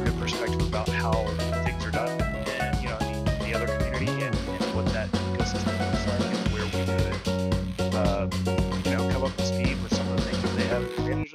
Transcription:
0.01 steel pan F#4
0.06 fingered electric bass E2, steel pan F#4, kick, closed hi-hat, long guiro
0.17 nylon-string guitar E4 F#4, steel pan F#4
0.21 steel pan F#4, nylon-string guitar B4
0.31 nylon-string guitar E4 F#4 B4, steel pan F#4, cross-stick, closed hi-hat
0.39 steel pan F#4
0.46 fingered electric bass E2, steel pan F#4, closed hi-hat
0.59 kick, closed hi-hat, short guiro
0.72 cross-stick
0.86 fingered electric bass E2, nylon-string guitar E4 F#4 B4, closed hi-hat, short guiro
0.99 closed hi-hat
1.12 steel pan B4, kick, closed hi-hat, short guiro, long guiro
1.26 cross-stick
1.39 nylon-string guitar E4 F#4 B4, steel pan D#5, closed hi-hat
1.52 nylon-string guitar E4 F#4 B4, steel pan E5, closed hi-hat
1.66 steel pan G#5, kick, closed hi-hat
1.80 cross-stick
1.93 fingered electric bass E3, nylon-string guitar E4 F#4 B4, steel pan F#5, closed hi-hat, short guiro
2.06 steel pan D#5, closed hi-hat
2.19 fingered electric bass C#2, steel pan E5, kick, closed hi-hat, long guiro
2.33 nylon-string guitar E4 G#4 C#5
2.46 nylon-string guitar E4 G#4 C#5, cross-stick, closed hi-hat
2.60 fingered electric bass C#2, steel pan F#5, closed hi-hat
2.73 kick, closed hi-hat, short guiro
2.86 cross-stick
3.00 fingered electric bass C#2, nylon-string guitar E4 G#4 C#5, steel pan G#5, closed hi-hat, short guiro
3.13 closed hi-hat
3.26 steel pan D#5, kick, closed hi-hat, short guiro, long guiro
3.40 cross-stick
3.53 nylon-string guitar E4 G#4 C#5, steel pan E5, closed hi-hat
3.67 nylon-string guitar E4 G#4 C#5, steel pan C#5, closed hi-hat
3.80 steel pan D#5, kick, closed hi-hat
3.94 cross-stick
4.06 fingered electric bass C#3, nylon-string guitar E4 G#4 C#5, steel pan C#5, closed hi-hat, short guiro
4.20 steel pan C#5, closed hi-hat
4.33 fingered electric bass F#2, kick, snare, long guiro
4.47 nylon-string guitar C#4 F#4 B4
4.60 nylon-string guitar C#4 F#4 B4, snare
4.74 fingered electric bass F#2
4.86 kick, snare, short guiro
5.13 fingered electric bass F#2, nylon-string guitar C#4 F#4 B4, snare
5.40 fingered electric bass F#2, steel pan F#5, kick, snare, short guiro, long guiro
5.53 snare
5.66 nylon-string guitar C#4 F#4 A#4, steel pan E5, snare
5.80 nylon-string guitar C#4 F#4 A#4, steel pan F#5, snare
5.93 steel pan E5, kick, snare
6.06 steel pan D#5, snare
6.19 fingered electric bass F#3, nylon-string guitar C#4 F#4 A#4, snare, short guiro
6.33 snare
6.46 fingered electric bass F#2, kick, crash, long guiro
6.59 cross-stick
6.72 fingered electric bass F#2, nylon-string guitar C#4 F#4 A#4, closed hi-hat
6.86 nylon-string guitar C#4 F#4 A#4, closed hi-hat
6.98 kick, closed hi-hat, short guiro
7.12 cross-stick
7.25 fingered electric bass F#2, nylon-string guitar C#4 F#4 A#4, closed hi-hat, short guiro
7.38 closed hi-hat
7.52 kick, cross-stick, closed hi-hat, long guiro
7.78 fingered electric bass F#2, nylon-string guitar C#4 F#4 A#4, closed hi-hat, short guiro
7.91 nylon-string guitar C#4 F#4 A#4, cross-stick, closed hi-hat
8.05 kick, closed hi-hat, short guiro
8.19 fingered electric bass F#2
8.31 fingered electric bass F#2, cross-stick, closed hi-hat
8.45 nylon-string guitar C#4 F#4 A#4, closed hi-hat
8.58 fingered electric bass F#2, kick, closed hi-hat, long guiro
8.72 cross-stick
8.85 fingered electric bass F#2, nylon-string guitar C#4 F#4 A#4, closed hi-hat
8.98 nylon-string guitar C#4 F#4 A#4, closed hi-hat
9.11 kick, closed hi-hat, short guiro
9.25 cross-stick
9.38 fingered electric bass F#2, nylon-string guitar C#4 F#4 A#4, closed hi-hat, short guiro
9.52 closed hi-hat
9.64 kick, snare, long guiro
9.91 fingered electric bass F#2, nylon-string guitar C#4 F#4 A#4, snare, short guiro
10.05 nylon-string guitar C#4 F#4 A#4
10.17 kick, snare, short guiro
10.31 fingered electric bass F#2, snare
10.44 fingered electric bass F#2, steel pan F#4 A#4, snare
10.57 nylon-string guitar C#4 F#4 A#4, snare
10.71 fingered electric bass B1, steel pan F#4 B4, long guiro
10.97 fingered electric bass G#1, nylon-string guitar B3 D#4 F#4, steel pan D#4 F#4, short guiro
11.11 nylon-string guitar B3 D#4 F#4

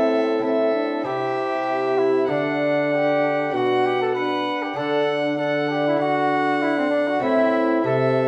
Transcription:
Already playing: lute A2 C4 E4, bassoon A2, trombone C4, cornet A4, violin E5
0.39 lute C4 E4, trombone C4, cornet A4
0.44 violin E5
0.74 trombone D4
1.03 bassoon C3, lute C3 C4 E4, trombone E4, cornet G4, violin E5
1.98 cornet E4
2.27 bassoon D3, lute D3 A3 D4, trombone D4, cornet D4, violin F#5
2.94 cornet G4
3.51 bassoon B2, lute B2 D4, trombone D4, violin F#5
3.55 cornet F#4
3.85 cornet G4
4.01 cornet A4
4.14 trombone D4, cornet B4, violin F#5
4.63 cornet G4
4.74 bassoon D3, lute D3 D4, trombone D4, cornet A4, violin F#5
5.37 trombone D4, cornet A4, violin F#5
5.70 cornet G4
5.87 cornet E4
5.97 lute D4, trombone D4, cornet F#4, violin F#5
6.62 cornet E4
6.78 cornet C4
6.90 cornet D4
7.08 cornet F#4
7.19 bassoon A2, lute A2 A3 C4 E4, trombone C4, violin E5
7.23 cornet E4
7.84 bassoon C3, lute C3, trombone C4, cornet A4, violin E5

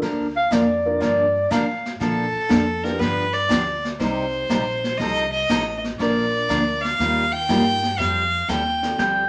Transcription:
0.02 upright bass D2, steel-string acoustic guitar D3 F3 A#3 D4 A#4, brush sweep, kick, snare
0.36 clarinet F5
0.51 upright bass F2, steel-string acoustic guitar D3 F3 A#3 D4 A#4, clarinet D5, kick, snare, hi-hat pedal
0.85 upright piano F3 A#3 D4 F4 A#4
1.00 upright bass G2, steel-string acoustic guitar D3 F3 A#3 D4 A#4, clarinet D5, brush sweep, kick, snare
1.51 upright bass A2, steel-string acoustic guitar D3 F3 A#3 D4 A#4, clarinet F5, kick, snare, hi-hat pedal
1.86 snare
2.00 upright bass A#2, steel-string acoustic guitar D3 F3 A#3 D4 A4, fiddle A4, brush sweep, kick, snare
2.35 muted upright bass stroke
2.49 upright bass F2, steel-string acoustic guitar D3 F3 A#3 D4 A4, kick, snare, hi-hat pedal
2.83 upright piano G3 B3 D4 F4 G4, fiddle A#4, snare
2.99 upright bass G2, steel-string acoustic guitar D3 F3 B3 D4 G4, fiddle B4, brush sweep, kick, snare
3.34 fiddle D5
3.49 upright bass D2, steel-string acoustic guitar D3 F3 B3 D4 G4, kick, snare, hi-hat pedal
3.85 snare
3.99 upright bass C2, steel-string acoustic guitar C3 G3 C4 D#4 G4, upright piano G3 C4 D#4 G4 C5, fiddle C5, brush sweep, kick, snare
4.50 upright bass A#1, steel-string acoustic guitar C3 G3 C4 D#4 G4, kick, snare, hi-hat pedal
4.84 snare
4.97 upright bass C2, steel-string acoustic guitar C3 F3 C4 D#4 A4, fiddle D#5, brush sweep, kick, snare
5.32 fiddle D#5
5.49 upright bass A1, steel-string acoustic guitar C3 F3 C4 D#4 A4, kick, snare, hi-hat pedal
5.84 snare
5.99 upright bass A#1, steel-string acoustic guitar D3 F3 A#3 D4 A#4, upright piano F3 A#3 D4 F4 A#4, fiddle D5, brush sweep, kick, snare
6.49 upright bass D2, steel-string acoustic guitar D3 F3 A#3 D4 A#4, kick, snare, hi-hat pedal
6.82 fiddle F5, snare
6.99 upright bass D#2, steel-string acoustic guitar D#3 G3 A#3 F4 G4, brush sweep, kick, snare
7.32 fiddle G5
7.49 upright bass G2, steel-string acoustic guitar D#3 G3 A#3 F4 G4, upright piano G3 A#3 D#4 F4 G4, kick, snare, hi-hat pedal
7.83 snare
7.98 upright bass F2, steel-string acoustic guitar F3 G3 C4 G4 A4, fiddle F5, brush sweep, kick, snare
8.48 upright bass D#2, steel-string acoustic guitar F3 G3 C4 G4 A4, fiddle G5, kick, snare, hi-hat pedal
8.83 upright piano G3 A3 C4 F4 G4, snare
8.98 upright bass D2, steel-string acoustic guitar F3 G3 C4 G4 A4, pedal steel guitar G5, brush sweep, kick, snare

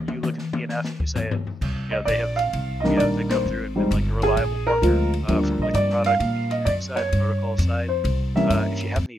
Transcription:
0.08 mid tom
0.23 hi-hat pedal, mid tom
0.38 snare
0.53 mid tom
0.69 snare
0.84 snare
1.00 kick
1.16 floor tom, hi-hat pedal
1.31 floor tom
1.47 floor tom
1.61 upright bass C2, kick, crash
1.91 grand piano D#5
2.05 upright bass A#1, grand piano D5, kick, hi-hat pedal, ride
2.36 grand piano F5, ride
2.53 upright bass C2, kick, ride
2.80 grand piano D#3 D#5, snare
2.84 grand piano G3 A#3 D4
2.97 upright bass A#1, grand piano D5, kick, hi-hat pedal, ride
3.30 grand piano C5, snare, ride
3.46 upright bass G#1
3.76 grand piano G3 G#3 C4 D#4
3.91 upright bass G1, hi-hat pedal, ride
4.22 grand piano G#4, snare, ride
4.37 upright bass A#1, kick, ride
4.67 grand piano A#4
4.82 upright bass D2, grand piano F3 G#3 C4 F4, hi-hat pedal, ride
5.14 ride
5.28 upright bass D#2, grand piano F3 G3 A#3 D4, kick, ride
5.43 upright bass D2
5.58 upright bass A#1
5.62 grand piano D#5
5.74 upright bass G2, grand piano D5, kick, hi-hat pedal, ride
5.90 snare
6.04 grand piano F5, snare, ride
6.20 upright bass A#2, kick, ride
6.51 grand piano D#5, ride
6.65 upright bass F#2, grand piano D5, kick, hi-hat pedal, ride
6.96 grand piano C#5, snare, ride
7.12 upright bass G2, ride
7.58 upright bass F2, hi-hat pedal, ride
7.88 grand piano C5
8.04 upright bass C2, kick, ride
8.35 grand piano E3 G3 A#3 C#4 E5, snare
8.50 upright bass G2, hi-hat pedal, ride
8.81 ride
8.96 upright bass F2, ride

